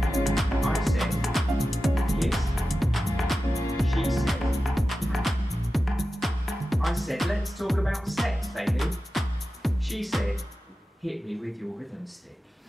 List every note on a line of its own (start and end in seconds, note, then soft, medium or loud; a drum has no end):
0.00 0.82 G#1 medium
0.00 2.78 F3 medium
0.00 0.11 G#3 medium
0.00 2.78 G#3 medium
0.00 0.11 C#4 medium
0.00 2.78 C#4 medium
0.00 0.11 F4 medium
0.00 2.78 F4 medium
0.00 0.11 C#5 medium
0.00 darbuka ka loud
0.00 shaker soft
0.13 0.48 G#3 medium
0.13 0.48 C#4 medium
0.13 0.48 F4 medium
0.13 0.48 C#5 medium
0.13 shaker medium
0.26 closed hi-hat medium
0.26 darbuka ka medium
0.26 high conga medium
0.26 low conga medium
0.26 shaker soft
0.38 kick loud
0.38 clap loud
0.38 closed hi-hat soft
0.38 shaker medium
0.51 0.60 G#3 medium
0.51 0.60 C#4 medium
0.51 0.60 F4 medium
0.51 0.60 C#5 medium
0.51 darbuka ka medium
0.51 darbuka tek medium
0.62 mid tom medium
0.62 high conga medium
0.62 shaker medium
0.75 closed hi-hat medium
0.75 darbuka tek medium
0.75 shaker soft
0.86 1.31 A#1 loud
0.86 kick loud
0.86 closed hi-hat soft
0.86 shaker medium
1.00 clap medium
1.00 shaker soft
1.11 high conga medium
1.11 low conga medium
1.11 shaker medium
1.24 closed hi-hat medium
1.24 darbuka tek loud
1.24 shaker soft
1.35 kick loud
1.35 clap loud
1.35 closed hi-hat soft
1.35 shaker medium
1.48 1.58 G#3 loud
1.48 1.58 C#4 medium
1.48 1.58 F4 medium
1.48 1.58 F5 loud
1.48 high conga medium
1.48 shaker soft
1.60 1.79 A#1 medium
1.60 mid tom medium
1.60 shaker medium
1.73 closed hi-hat medium
1.73 shaker soft
1.84 1.95 G#3 loud
1.84 1.95 C#4 medium
1.84 1.95 F4 medium
1.84 1.95 C#5 loud
1.84 kick loud
1.84 closed hi-hat soft
1.84 low conga loud
1.84 shaker medium
1.97 darbuka ka loud
1.97 high conga medium
1.97 shaker soft
2.08 2.78 F1 medium
2.08 high conga loud
2.08 low conga loud
2.08 shaker medium
2.22 kick medium
2.22 closed hi-hat medium
2.22 shaker soft
2.33 kick loud
2.33 clap loud
2.33 closed hi-hat soft
2.33 darbuka ka loud
2.33 darbuka tek medium
2.33 shaker medium
2.47 shaker soft
2.57 darbuka tek medium
2.57 high conga medium
2.57 shaker medium
2.71 closed hi-hat medium
2.71 low conga loud
2.71 shaker soft
2.82 3.26 A#1 loud
2.82 4.75 F3 medium
2.82 4.75 A#3 medium
2.82 4.75 C#4 medium
2.82 4.75 F4 medium
2.82 kick loud
2.82 sub drop medium
2.82 shaker soft
2.95 clap medium
2.95 darbuka ka medium
3.07 high conga medium
3.07 low conga medium
3.07 shaker medium
3.19 darbuka tek medium
3.19 shaker soft
3.31 kick loud
3.31 clap loud
3.31 shaker soft
3.43 4.01 A#3 medium
3.43 4.01 C#4 medium
3.43 4.01 F4 medium
3.43 4.01 C#5 medium
3.43 high conga medium
3.55 3.74 A#1 medium
3.55 shaker medium
3.69 shaker soft
3.79 4.73 C2 medium
3.79 kick loud
3.79 shaker medium
3.93 darbuka ka loud
4.04 4.38 A#3 medium
4.04 4.38 C#4 medium
4.04 4.38 F4 medium
4.04 4.38 C#5 medium
4.04 shaker medium
4.16 darbuka ka medium
4.16 high conga loud
4.16 low conga loud
4.16 shaker soft
4.28 kick loud
4.28 clap loud
4.28 shaker soft
4.41 4.50 A#3 medium
4.41 4.50 C#4 medium
4.41 4.50 F4 medium
4.41 4.50 C#5 medium
4.41 darbuka ka medium
4.41 darbuka tek medium
4.52 high conga medium
4.52 shaker medium
4.66 darbuka tek medium
4.66 shaker soft
4.77 5.22 A#1 loud
4.77 kick loud
4.77 shaker medium
4.90 clap medium
4.90 shaker soft
5.02 high conga medium
5.02 low conga medium
5.02 shaker medium
5.15 darbuka tek medium
5.15 shaker soft
5.26 kick loud
5.26 clap loud
5.26 shaker medium
5.39 high conga medium
5.50 5.69 A#1 medium
5.50 shaker medium
5.64 shaker soft
5.74 kick loud
5.74 low conga medium
5.74 shaker medium
5.87 darbuka ka loud
5.87 high conga medium
5.99 high conga loud
5.99 low conga medium
5.99 shaker medium
6.13 shaker soft
6.23 kick loud
6.23 clap loud
6.23 darbuka ka loud
6.23 darbuka tek medium
6.23 shaker medium
6.48 high conga medium
6.48 darbuka tek medium
6.48 shaker medium
6.60 low conga loud
6.60 shaker soft
6.72 kick loud
6.72 shaker medium
6.85 clap medium
6.96 high conga medium
6.96 low conga medium
6.96 shaker medium
7.10 shaker soft
7.21 kick loud
7.21 clap loud
7.21 shaker medium
7.34 high conga medium
7.46 shaker medium
7.59 shaker soft
7.70 kick loud
7.70 shaker medium
7.94 shaker medium
8.07 high conga medium
8.07 low conga loud
8.07 shaker soft
8.18 kick loud
8.18 clap loud
8.18 shaker medium
8.42 high conga medium
8.42 shaker medium
8.57 shaker soft
8.67 kick loud
8.67 shaker soft
8.80 clap medium
8.80 shaker soft
8.92 shaker medium
9.05 shaker soft
9.16 kick loud
9.16 clap medium
9.16 shaker soft
9.41 shaker medium
9.54 shaker soft
9.65 kick loud
9.65 shaker soft
9.90 shaker medium
10.03 shaker soft
10.13 kick loud
10.13 clap medium
10.13 shaker soft
10.38 shaker medium
10.52 shaker soft